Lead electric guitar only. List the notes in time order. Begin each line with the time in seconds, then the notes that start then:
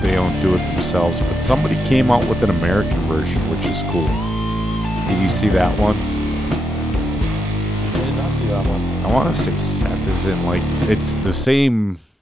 0.09 F5
0.35 D5
0.58 F5
0.83 D5
3.66 F5
3.91 A5
4.13 C6
4.85 A5
5.09 F5
5.32 D5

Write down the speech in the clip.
they don't do it themselves but somebody came out with an American version which is cool. Did you see that one? I did not see that one. I want to say Seth is in like it's the same